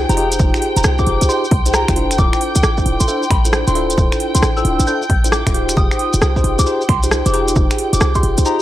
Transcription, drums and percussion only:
0.09 closed hi-hat medium
0.09 maracas soft
0.17 open hi-hat loud
0.32 closed hi-hat medium
0.32 maracas medium
0.39 kick loud
0.39 maracas medium
0.54 finger snap medium
0.54 maracas soft
0.62 open hi-hat loud
0.76 closed hi-hat medium
0.76 maracas medium
0.84 cross-stick loud
0.84 maracas medium
0.98 kick medium
0.98 maracas soft
1.07 open hi-hat loud
1.21 closed hi-hat medium
1.21 maracas medium
1.29 maracas medium
1.44 maracas soft
1.51 kick loud
1.51 open hi-hat loud
1.66 closed hi-hat medium
1.66 maracas medium
1.74 cross-stick loud
1.74 maracas medium
1.88 finger snap medium
1.88 kick medium
1.88 closed hi-hat medium
1.88 maracas soft
1.96 open hi-hat loud
2.11 finger snap soft
2.11 closed hi-hat medium
2.11 maracas medium
2.18 kick loud
2.18 maracas medium
2.33 finger snap medium
2.33 maracas soft
2.41 open hi-hat loud
2.55 closed hi-hat medium
2.55 maracas medium
2.63 cross-stick loud
2.63 maracas medium
2.77 kick medium
2.77 maracas soft
2.86 open hi-hat loud
3.00 closed hi-hat medium
3.00 maracas medium
3.08 maracas medium
3.23 maracas soft
3.30 finger snap medium
3.30 kick loud
3.30 open hi-hat loud
3.45 closed hi-hat medium
3.45 maracas medium
3.53 cross-stick loud
3.53 maracas medium
3.67 closed hi-hat medium
3.67 maracas soft
3.75 open hi-hat loud
3.90 closed hi-hat medium
3.90 maracas medium
3.98 kick loud
3.98 maracas medium
4.12 finger snap medium
4.12 maracas soft
4.20 open hi-hat loud
4.35 closed hi-hat medium
4.35 maracas medium
4.43 cross-stick loud
4.43 maracas medium
4.57 maracas soft
4.65 open hi-hat loud
4.80 closed hi-hat medium
4.80 maracas medium
4.87 maracas medium
5.02 maracas soft
5.10 kick loud
5.10 open hi-hat loud
5.24 closed hi-hat medium
5.24 maracas medium
5.32 cross-stick loud
5.32 maracas medium
5.47 finger snap medium
5.47 kick medium
5.47 closed hi-hat medium
5.47 maracas soft
5.54 open hi-hat loud
5.69 finger snap soft
5.69 closed hi-hat medium
5.69 maracas medium
5.77 kick loud
5.77 maracas medium
5.91 finger snap medium
5.91 maracas soft
5.99 open hi-hat loud
6.13 closed hi-hat medium
6.13 maracas medium
6.22 cross-stick loud
6.22 maracas medium
6.36 kick medium
6.36 maracas soft
6.44 open hi-hat loud
6.59 closed hi-hat medium
6.59 maracas medium
6.66 maracas medium
6.81 maracas soft
6.89 finger snap medium
6.89 kick loud
6.89 open hi-hat loud
7.03 closed hi-hat medium
7.03 maracas medium
7.11 cross-stick loud
7.11 maracas medium
7.26 closed hi-hat medium
7.26 maracas soft
7.34 open hi-hat loud
7.48 closed hi-hat medium
7.48 maracas medium
7.56 kick loud
7.56 maracas medium
7.71 finger snap medium
7.71 closed hi-hat soft
7.71 maracas soft
7.78 open hi-hat loud
7.93 closed hi-hat medium
7.93 maracas medium
8.00 cross-stick loud
8.00 maracas medium
8.15 kick medium
8.15 closed hi-hat soft
8.15 maracas soft
8.23 open hi-hat loud
8.37 closed hi-hat medium
8.37 maracas medium
8.45 maracas medium

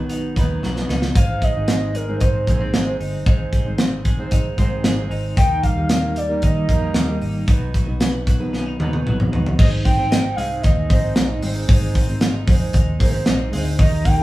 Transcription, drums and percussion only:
0.10 closed hi-hat medium
0.36 kick medium
0.36 closed hi-hat medium
0.63 snare medium
0.76 snare medium
0.89 snare medium
1.02 snare medium
1.15 kick loud
1.15 closed hi-hat loud
1.42 kick medium
1.42 closed hi-hat medium
1.68 snare loud
1.68 closed hi-hat medium
1.95 closed hi-hat medium
2.20 kick medium
2.20 closed hi-hat medium
2.47 kick medium
2.47 closed hi-hat medium
2.74 snare loud
2.74 closed hi-hat medium
3.01 open hi-hat soft
3.26 kick loud
3.26 closed hi-hat medium
3.53 kick medium
3.53 closed hi-hat medium
3.78 snare loud
3.78 closed hi-hat medium
4.05 kick medium
4.05 closed hi-hat medium
4.31 kick medium
4.31 closed hi-hat medium
4.58 kick medium
4.58 closed hi-hat medium
4.84 snare loud
4.84 closed hi-hat medium
5.11 open hi-hat soft
5.37 kick loud
5.37 closed hi-hat medium
5.63 kick medium
5.63 closed hi-hat medium
5.89 snare loud
5.89 closed hi-hat medium
6.16 closed hi-hat medium
6.42 kick medium
6.42 closed hi-hat medium
6.69 kick medium
6.69 closed hi-hat medium
6.94 snare loud
6.94 closed hi-hat medium
7.21 open hi-hat soft
7.48 kick loud
7.48 closed hi-hat medium
7.74 kick medium
7.74 closed hi-hat medium
8.00 snare loud
8.00 closed hi-hat medium
8.27 kick medium
8.27 closed hi-hat medium
8.54 snare soft
8.80 high tom medium
8.93 high tom medium
9.07 mid tom medium
9.20 mid tom medium
9.33 floor tom medium
9.46 floor tom medium
9.59 kick loud
9.59 crash loud
9.85 kick medium
9.85 hi-hat pedal medium
9.85 open hi-hat medium
10.12 snare loud
10.12 hi-hat pedal medium
10.12 open hi-hat loud
10.38 hi-hat pedal medium
10.38 open hi-hat medium
10.63 kick loud
10.63 snare soft
10.63 hi-hat pedal medium
10.63 open hi-hat medium
10.90 kick medium
10.90 hi-hat pedal medium
10.90 open hi-hat medium
11.16 snare loud
11.16 hi-hat pedal medium
11.16 open hi-hat medium
11.42 hi-hat pedal medium
11.42 open hi-hat medium
11.69 kick loud
11.69 hi-hat pedal medium
11.69 open hi-hat loud
11.95 kick medium
11.95 hi-hat pedal medium
11.95 open hi-hat medium
12.21 snare loud
12.21 hi-hat pedal medium
12.21 open hi-hat loud
12.48 kick loud
12.48 hi-hat pedal medium
12.48 open hi-hat medium
12.73 kick loud
12.73 hi-hat pedal medium
12.73 open hi-hat medium
13.00 kick loud
13.00 hi-hat pedal medium
13.00 open hi-hat medium
13.26 snare loud
13.26 hi-hat pedal medium
13.26 open hi-hat medium
13.53 hi-hat pedal medium
13.53 open hi-hat medium
13.79 kick loud
13.79 hi-hat pedal medium
13.79 open hi-hat loud
14.05 kick medium
14.05 hi-hat pedal medium
14.05 open hi-hat medium

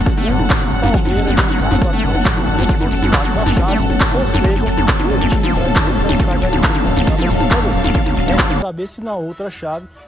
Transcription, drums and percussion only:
0.06 kick loud
0.06 closed hi-hat medium
0.18 closed hi-hat medium
0.18 mid tom medium
0.28 open hi-hat loud
0.39 closed hi-hat medium
0.39 mid tom medium
0.50 kick loud
0.50 clap loud
0.50 closed hi-hat medium
0.61 closed hi-hat medium
0.61 mid tom medium
0.72 open hi-hat medium
0.83 closed hi-hat medium
0.83 mid tom medium
0.94 kick loud
0.94 closed hi-hat medium
1.05 closed hi-hat medium
1.05 mid tom medium
1.16 open hi-hat loud
1.27 closed hi-hat medium
1.27 mid tom medium
1.38 kick loud
1.38 clap loud
1.38 closed hi-hat medium
1.49 closed hi-hat medium
1.49 mid tom medium
1.60 open hi-hat loud
1.71 closed hi-hat medium
1.71 mid tom medium
1.82 kick loud
1.82 closed hi-hat medium
1.93 closed hi-hat medium
1.93 mid tom medium
2.04 open hi-hat loud
2.15 closed hi-hat medium
2.15 mid tom medium
2.25 kick loud
2.25 clap loud
2.25 closed hi-hat medium
2.37 closed hi-hat medium
2.37 mid tom loud
2.47 open hi-hat loud
2.59 closed hi-hat medium
2.59 mid tom medium
2.69 kick loud
2.69 closed hi-hat medium
2.81 closed hi-hat medium
2.81 mid tom medium
2.91 open hi-hat loud
3.02 closed hi-hat medium
3.02 mid tom loud
3.13 kick loud
3.13 clap loud
3.13 closed hi-hat medium
3.24 closed hi-hat medium
3.24 mid tom medium
3.35 open hi-hat medium
3.46 closed hi-hat medium
3.46 mid tom loud
3.57 kick loud
3.57 closed hi-hat medium
3.68 closed hi-hat medium
3.68 mid tom medium
3.79 open hi-hat loud
3.90 closed hi-hat medium
3.90 mid tom medium
4.00 kick loud
4.00 clap loud
4.00 closed hi-hat medium
4.12 closed hi-hat medium
4.12 mid tom loud
4.22 open hi-hat loud
4.34 closed hi-hat medium
4.34 mid tom medium
4.44 kick loud
4.44 closed hi-hat medium
4.56 closed hi-hat medium
4.56 mid tom medium
4.66 open hi-hat loud
4.78 closed hi-hat medium
4.78 mid tom medium
4.88 kick loud
4.88 clap loud
4.88 closed hi-hat medium
5.00 closed hi-hat medium
5.00 mid tom loud
5.10 open hi-hat medium
5.21 closed hi-hat medium
5.21 mid tom medium
5.32 kick loud
5.32 closed hi-hat medium
5.32 ride medium
5.43 closed hi-hat medium
5.43 mid tom loud
5.54 open hi-hat loud
5.65 closed hi-hat medium
5.65 mid tom medium
5.76 kick loud
5.76 clap loud
5.76 closed hi-hat medium
5.76 ride medium
5.87 closed hi-hat medium
5.87 mid tom loud
5.98 open hi-hat loud
6.09 closed hi-hat medium
6.09 mid tom loud
6.20 kick loud
6.20 closed hi-hat medium
6.20 ride medium
6.31 closed hi-hat medium
6.31 mid tom medium
6.42 open hi-hat loud
6.53 closed hi-hat medium
6.53 mid tom loud
6.63 kick loud
6.63 clap loud
6.63 closed hi-hat medium
6.63 ride medium
6.75 closed hi-hat medium
6.75 mid tom loud
6.85 open hi-hat medium
6.97 closed hi-hat medium
6.97 mid tom medium
7.07 kick loud
7.07 closed hi-hat medium
7.07 ride medium
7.19 closed hi-hat medium
7.19 mid tom loud
7.29 open hi-hat loud
7.40 closed hi-hat medium
7.40 mid tom loud
7.51 kick loud
7.51 clap loud
7.51 closed hi-hat medium
7.51 ride medium
7.62 closed hi-hat medium
7.62 mid tom medium
7.73 open hi-hat medium
7.84 closed hi-hat medium
7.84 mid tom medium
7.95 kick loud
7.95 closed hi-hat medium
7.95 ride medium
8.06 closed hi-hat medium
8.06 mid tom loud
8.17 open hi-hat loud
8.28 closed hi-hat medium
8.28 mid tom medium
8.39 kick loud
8.39 clap loud
8.39 closed hi-hat medium
8.39 ride medium
8.50 closed hi-hat medium
8.50 mid tom loud

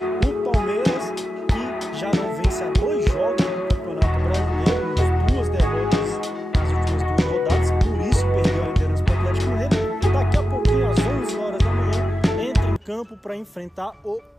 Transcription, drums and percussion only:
0.22 kick medium
0.22 closed hi-hat medium
0.54 kick medium
0.54 closed hi-hat medium
0.85 snare loud
0.85 closed hi-hat medium
1.17 closed hi-hat medium
1.49 kick medium
1.49 closed hi-hat medium
1.81 closed hi-hat medium
2.13 snare loud
2.13 closed hi-hat medium
2.44 kick medium
2.44 closed hi-hat medium
2.75 kick medium
2.75 closed hi-hat medium
3.07 kick medium
3.07 closed hi-hat medium
3.38 snare medium
3.38 closed hi-hat medium
3.70 kick medium
3.70 closed hi-hat medium
4.02 kick medium
4.02 closed hi-hat medium
4.34 closed hi-hat medium
4.66 snare medium
4.66 closed hi-hat medium
4.97 closed hi-hat medium
5.29 kick medium
5.29 closed hi-hat medium
5.60 kick medium
5.60 closed hi-hat medium
5.92 snare medium
5.92 closed hi-hat medium
6.23 closed hi-hat medium
6.55 kick medium
6.55 closed hi-hat medium
6.87 closed hi-hat medium
7.18 snare loud
7.18 closed hi-hat medium
7.50 snare soft
7.50 closed hi-hat medium
7.81 kick medium
7.81 closed hi-hat medium
8.12 kick medium
8.12 closed hi-hat medium
8.44 snare loud
8.44 closed hi-hat medium
8.76 kick medium
8.76 closed hi-hat medium
9.08 kick medium
9.08 closed hi-hat medium
9.40 closed hi-hat medium
9.71 snare medium
9.71 closed hi-hat medium
10.02 closed hi-hat medium
10.34 kick medium
10.34 closed hi-hat medium
10.65 kick medium
10.65 closed hi-hat medium
10.97 snare loud
10.97 closed hi-hat medium
11.29 closed hi-hat medium
11.60 kick medium
11.60 closed hi-hat medium
11.93 closed hi-hat medium
12.24 snare loud
12.24 closed hi-hat medium
12.55 kick medium
12.55 closed hi-hat medium

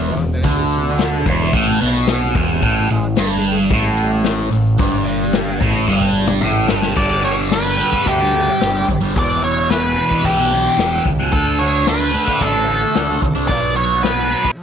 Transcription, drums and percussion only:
0.17 open hi-hat soft
0.17 shaker medium
0.32 shaker soft
0.44 kick loud
0.44 open hi-hat medium
0.44 shaker medium
0.71 open hi-hat soft
0.71 shaker medium
0.99 snare loud
0.99 open hi-hat medium
0.99 shaker medium
1.26 kick loud
1.26 open hi-hat medium
1.26 shaker medium
1.53 kick loud
1.53 open hi-hat medium
1.53 shaker medium
1.80 open hi-hat medium
1.80 shaker medium
1.94 snare soft
1.94 shaker soft
2.07 snare loud
2.07 open hi-hat medium
2.07 shaker medium
2.35 kick loud
2.35 open hi-hat medium
2.49 shaker soft
2.61 kick loud
2.61 open hi-hat medium
2.61 shaker medium
2.88 open hi-hat soft
2.88 shaker medium
3.16 snare loud
3.16 open hi-hat medium
3.16 shaker medium
3.43 open hi-hat soft
3.43 shaker medium
3.70 kick loud
3.70 open hi-hat medium
3.70 shaker medium
3.96 open hi-hat soft
3.96 shaker medium
4.12 shaker soft
4.24 snare loud
4.24 open hi-hat medium
4.24 shaker medium
4.52 open hi-hat medium
4.52 shaker medium
4.66 shaker soft
4.79 kick loud
4.79 open hi-hat medium
4.79 shaker medium
5.07 open hi-hat soft
5.07 shaker medium
5.20 shaker soft
5.33 snare loud
5.33 open hi-hat medium
5.33 shaker medium
5.60 kick loud
5.60 open hi-hat soft
5.60 shaker loud
5.75 shaker soft
5.87 kick medium
5.87 shaker medium
6.01 kick medium
6.15 shaker medium
6.27 mid tom medium
6.27 shaker soft
6.41 mid tom medium
6.41 shaker medium
6.68 snare medium
6.68 shaker loud
6.82 snare medium
6.82 shaker soft
6.95 kick loud
6.95 crash medium
6.95 shaker medium
7.25 shaker medium
7.51 snare loud
7.51 open hi-hat soft
7.51 shaker medium
7.78 shaker medium
7.93 kick medium
8.05 kick medium
8.05 open hi-hat soft
8.05 shaker medium
8.34 shaker medium
8.61 snare loud
8.61 open hi-hat soft
8.61 shaker medium
8.89 kick medium
8.89 shaker medium
9.16 kick loud
9.16 open hi-hat soft
9.16 shaker medium
9.43 shaker medium
9.70 snare loud
9.70 open hi-hat soft
9.70 shaker medium
9.96 shaker medium
10.11 kick medium
10.24 kick medium
10.24 open hi-hat medium
10.24 shaker medium
10.52 shaker medium
10.78 snare loud
10.78 open hi-hat soft
10.78 shaker medium
11.05 kick medium
11.05 shaker medium
11.32 kick loud
11.32 open hi-hat soft
11.32 shaker medium
11.59 shaker medium
11.86 snare loud
11.86 open hi-hat soft
11.86 shaker medium
12.14 shaker medium
12.28 kick medium
12.41 kick medium
12.41 open hi-hat soft
12.41 shaker medium
12.68 shaker medium
12.95 snare loud
12.95 open hi-hat soft
12.95 shaker medium
13.22 kick medium
13.22 shaker medium
13.48 kick loud
13.48 open hi-hat soft
13.48 shaker medium
13.78 shaker medium
14.04 snare loud
14.04 open hi-hat soft
14.04 shaker medium
14.33 shaker medium
14.45 kick medium

